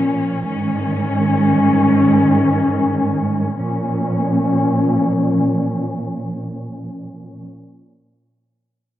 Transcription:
Already playing: A#2 F3 C#4
0.45 G#2 D#3 C#4
3.56 A#2 F3 C#4

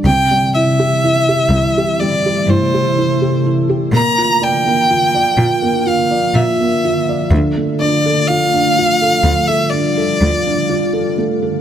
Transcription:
0.05 C2 C3 E3 G3 E4 G5
0.31 G3
0.54 E4 E5
0.79 G4
1.04 E4
1.29 G4
1.49 C2 E4
1.78 G4
1.99 G3 A3 D5
2.26 G4
2.47 G2 E4 C5
2.74 G4
2.98 E4
3.22 G4
3.46 E4
3.69 G4
3.92 A#2 D3 F3 A#3 F4 A#5
4.18 F4
4.42 D5 G5
4.66 A#3
4.90 F4
5.14 D5
5.37 A#2 F4
5.62 A#3
5.87 F4 F5
6.11 D5
6.34 A#2 F4 E5
6.60 A#3
6.85 F4
7.09 D5
7.31 D2 D3 F3 A3
7.57 A3
7.80 D4 D5
8.06 A4
8.28 F4 F5
8.54 D4
8.78 F4
9.02 A4
9.24 D2 G3 A3
9.47 A4 E5
9.70 D4 D5
9.97 A4
10.21 D2 F4
10.47 D4
10.69 F4
10.93 A4
11.18 A3
11.42 A4

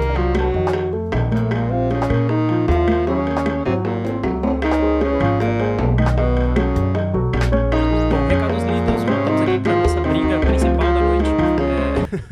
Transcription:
Already playing: C2 D#3 A#3 D#4 A#4
0.15 F3 F#3 F4 F#4, high bongo, high conga, high timbale
0.35 F#3 F#4, high bongo, high conga, high timbale, low timbale, claves
0.54 F2 D#3 D#4, high bongo, high conga
0.73 high bongo, high conga, high timbale
0.93 A3 A4, high bongo, high conga
1.12 A#1 D#3 D#4, high bongo, low bongo, high conga, high timbale, low timbale, claves
1.31 A2 A3 A#3 A#4, high conga, high timbale
1.51 A#2 G#3 A#3 G#4, high bongo, high conga, high timbale, claves
1.71 C3 C4 F4 F5, high conga
1.90 C#3 C#4, high bongo, high conga, high timbale, low timbale
2.10 A#2 A#3 A#4, high timbale, claves
2.29 D#3 D#4, high bongo, high conga
2.49 F3 F4, high conga, high timbale
2.68 D#2 F3 F4, high bongo, low bongo, high conga, low timbale
2.87 A#3 A#4, high conga, high timbale, claves
3.07 C#3 F#3 C#4 F#4, high bongo, high conga
3.26 A#3 A#4, high bongo, high conga, high timbale
3.46 high bongo, high conga, high timbale, low timbale, claves
3.65 G#1 C3 F#3 C4 F#4, high bongo, high conga, high timbale
3.85 A#2 A#3, high bongo, high conga, high timbale
4.04 C4 C5, high bongo, high conga, high timbale
4.23 C#2 F#3 F#4, high bongo, low bongo, high conga, low timbale, claves
4.43 C4 C5, high conga, low timbale
4.62 D#3 D#4, high bongo, high conga, high timbale, claves
4.82 G#3 G#4 C5, high conga
5.01 C#3 C#4, high bongo, high conga, high timbale, low timbale
5.20 G#1 F3 F4 F5, low conga, high timbale, claves
5.40 A#2 A#3, high bongo, high conga
5.60 G#3 G#4 C5, high conga, high timbale
5.79 B1, high bongo, low bongo, high conga, low timbale
5.98 D#3 D#4 D#5, high conga, high timbale, claves
6.17 B2 D#3 B3 D#4 D#5, high bongo, high conga
6.37 high bongo, high conga, high timbale
6.56 C#3 F#3 C#4 F#4 A4, high bongo, high conga, high timbale, low timbale, claves
6.76 F#2, high bongo, high conga
6.94 D#3 D#4 D#5, high bongo, high conga, high timbale
7.14 B1 F#3 F#4 A4, high bongo, high conga
7.33 A#1, high bongo, low bongo, high conga, high timbale, low timbale, claves
7.52 C#3 C#4 C#5, high conga, high timbale
7.72 D#3 D#4, high bongo, high conga, high timbale, claves
7.91 F3 F4 G#4, high conga
8.10 C#3 C#4, high bongo, high conga, high timbale, low timbale
8.30 F2 C#3 C#4 C#5, low conga, high timbale, claves
8.49 A#2 A#3, high bongo, high conga
8.68 F3 F4 G#4, high conga, high timbale
8.88 G#2, high bongo, low bongo, high conga, low timbale
9.07 C3 C#3 C4 C#4 C5, high conga, high timbale, claves
9.26 C3 D#3 C4 D#4 C5, high bongo, high conga
9.46 F#3 F#4, high bongo, high conga, high timbale
9.65 D#3 F3 D#4 F4 G#4, high bongo, high conga, high timbale, low timbale, claves
9.84 D#2, high bongo, high conga
9.97 high bongo
10.03 C3 D#3 C4 D#4 C5, high conga, high timbale
10.10 low bongo
10.23 D#2 D#3 D#4 F#4, high conga
10.42 C#2 C3 C4, high conga, high timbale, low timbale, claves
10.49 low bongo
10.61 F3 F4 F5, low bongo, high conga, high timbale
10.74 low bongo
10.81 F3 F4, high bongo, high conga, high timbale, claves
11.00 G#3 G#4 C5, high conga
11.19 D#3 D#4, high bongo, high conga, high timbale, low timbale
11.38 C#2 F3 F4 F5, low conga, high timbale, claves
11.58 C#3 C#4, high bongo, high conga, low conga
11.77 G#3 G#4 C5, high conga, high timbale
11.96 F2, high bongo, low bongo, high conga, low timbale

